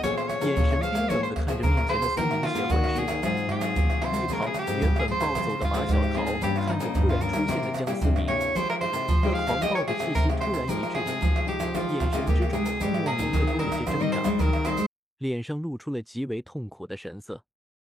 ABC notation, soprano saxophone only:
X:1
M:4/4
L:1/16
Q:1/4=113
K:Fm
V:1 name="Soprano saxophone"
d c d4 f2 d c z2 B2 c2 | B2 F2 _G2 A2 A2 A4 c2 | B A G3 A c4 F2 G2 A2 | G F E3 F B4 z4 d2 |
c B c4 f2 e d A2 B2 c2 | B2 A4 G2 F4 G2 A2 | [K:Ab] G2 A4 B2 c e c2 B2 c2 |]